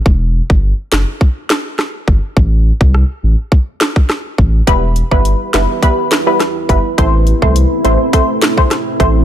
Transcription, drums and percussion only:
0.06 kick loud
0.50 kick medium
0.92 cross-stick medium
0.92 snare loud
1.21 kick loud
1.50 cross-stick loud
1.50 snare loud
1.79 cross-stick medium
1.79 snare medium
2.08 kick medium
2.37 kick loud
2.81 kick medium
2.94 cross-stick medium
3.52 kick loud
3.81 cross-stick medium
3.81 snare loud
3.96 kick medium
4.10 cross-stick medium
4.10 snare medium
4.38 kick medium
4.67 kick loud
4.67 closed hi-hat medium
4.96 closed hi-hat medium
5.11 kick medium
5.25 closed hi-hat medium
5.54 cross-stick medium
5.54 snare loud
5.54 closed hi-hat medium
5.83 kick loud
5.83 closed hi-hat medium
6.11 cross-stick medium
6.11 snare loud
6.11 closed hi-hat soft
6.40 cross-stick medium
6.40 snare medium
6.40 closed hi-hat medium
6.69 kick medium
6.69 closed hi-hat soft
6.98 kick loud
6.98 closed hi-hat medium
7.27 closed hi-hat medium
7.42 kick medium
7.56 closed hi-hat medium
7.85 closed hi-hat medium
8.13 kick medium
8.13 closed hi-hat medium
8.42 cross-stick medium
8.42 snare loud
8.42 closed hi-hat soft
8.58 kick medium
8.71 cross-stick medium
8.71 snare medium
8.71 closed hi-hat medium
9.00 kick medium
9.00 closed hi-hat soft

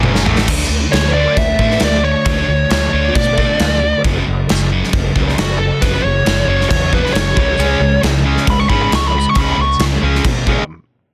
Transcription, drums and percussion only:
0.03 high tom medium
0.15 snare medium
0.26 mid tom medium
0.38 snare loud
0.48 kick loud
0.48 crash loud
0.48 crash medium
0.93 snare loud
0.93 crash medium
1.37 kick loud
1.37 crash medium
1.59 kick medium
1.71 snare soft
1.80 snare loud
1.80 crash medium
2.25 kick loud
2.25 crash medium
2.70 snare loud
2.70 crash medium
3.15 kick loud
3.15 crash medium
3.38 kick medium
3.59 snare loud
3.59 crash medium
4.04 kick loud
4.04 crash medium
4.49 snare loud
4.49 crash medium
4.84 snare soft
4.93 kick loud
4.93 crash medium
5.16 kick medium
5.29 snare soft
5.38 snare loud
5.38 crash medium
5.82 kick loud
5.82 crash medium
6.26 snare loud
6.26 crash medium
6.61 snare soft
6.71 kick loud
6.71 crash medium
6.93 kick medium
7.06 snare soft
7.15 snare loud
7.15 crash medium
7.37 kick loud
7.60 crash medium
8.03 snare loud
8.03 crash medium
8.37 snare soft
8.47 kick loud
8.47 crash medium
8.70 kick medium
8.92 snare loud
8.92 crash medium
9.35 kick loud
9.35 crash medium
9.79 snare loud
9.79 crash medium
10.15 snare soft
10.25 kick loud
10.25 crash medium
10.47 kick medium

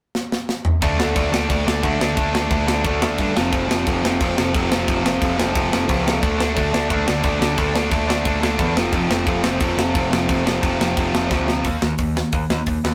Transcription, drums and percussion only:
0.15 snare medium
0.32 snare medium
0.49 snare medium
0.65 mid tom loud
0.82 kick loud
0.82 crash medium
1.00 snare loud
1.16 kick loud
1.16 crash medium
1.34 snare loud
1.50 kick loud
1.50 crash medium
1.68 snare loud
1.83 kick loud
1.83 crash medium
2.01 snare loud
2.17 kick loud
2.17 crash medium
2.35 snare loud
2.51 kick loud
2.51 crash medium
2.68 snare loud
2.84 kick loud
2.84 crash medium
3.02 snare loud
3.18 kick loud
3.18 crash medium
3.37 snare loud
3.52 kick loud
3.52 crash medium
3.71 snare loud
3.87 kick loud
3.87 crash medium
4.05 snare loud
4.20 kick loud
4.20 crash medium
4.38 snare loud
4.54 kick loud
4.54 crash medium
4.72 snare loud
4.88 kick loud
4.88 crash medium
5.06 snare loud
5.22 kick loud
5.22 crash medium
5.40 snare loud
5.55 kick loud
5.55 crash medium
5.73 snare loud
5.89 kick loud
5.89 crash medium
6.08 snare loud
6.23 kick loud
6.23 crash medium
6.40 snare loud
6.57 kick loud
6.57 crash medium
6.74 snare loud
6.90 kick loud
6.90 crash medium
7.08 snare loud
7.23 kick loud
7.23 crash medium
7.42 snare loud
7.58 kick loud
7.58 crash medium
7.76 snare loud
7.91 kick loud
7.91 crash medium
8.10 snare loud
8.25 kick loud
8.25 crash medium
8.43 snare loud
8.59 kick loud
8.59 crash medium
8.77 snare loud
8.92 kick loud
8.92 crash medium
9.11 snare loud
9.27 kick loud
9.27 crash medium
9.44 snare loud
9.60 kick loud
9.60 crash medium
9.79 snare loud
9.95 kick loud
9.95 crash medium
10.13 snare loud
10.29 kick loud
10.29 crash medium
10.47 snare loud
10.63 kick loud
10.63 crash medium
10.81 snare loud
10.97 kick loud
10.97 crash medium
11.15 snare loud
11.31 kick loud
11.31 snare medium
11.48 snare medium
11.64 kick loud
11.64 open hi-hat medium
11.82 snare loud
11.98 kick loud
11.98 open hi-hat medium
12.17 snare loud
12.32 kick loud
12.32 open hi-hat medium
12.50 snare loud
12.66 kick loud
12.66 open hi-hat medium
12.85 snare loud

